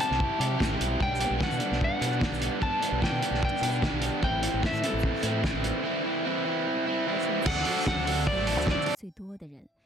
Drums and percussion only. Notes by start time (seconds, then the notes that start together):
0.00 closed hi-hat
0.11 snare
0.20 kick
0.41 closed hi-hat
0.60 kick, snare
0.81 closed hi-hat
1.00 kick
1.21 closed hi-hat
1.41 kick, snare
1.60 closed hi-hat
1.73 snare
1.81 kick
2.02 closed hi-hat
2.21 kick, snare
2.42 closed hi-hat
2.62 kick
2.82 closed hi-hat
3.02 kick, snare
3.22 closed hi-hat
3.34 snare
3.43 kick
3.63 closed hi-hat
3.82 kick, snare
4.02 closed hi-hat
4.23 kick
4.43 closed hi-hat
4.63 kick, snare
4.84 closed hi-hat
5.03 kick
5.23 closed hi-hat
5.44 kick, snare
5.64 closed hi-hat
7.46 kick, crash
7.65 open hi-hat
7.87 kick, snare
8.07 open hi-hat
8.27 kick
8.47 open hi-hat
8.67 kick, snare
8.86 open hi-hat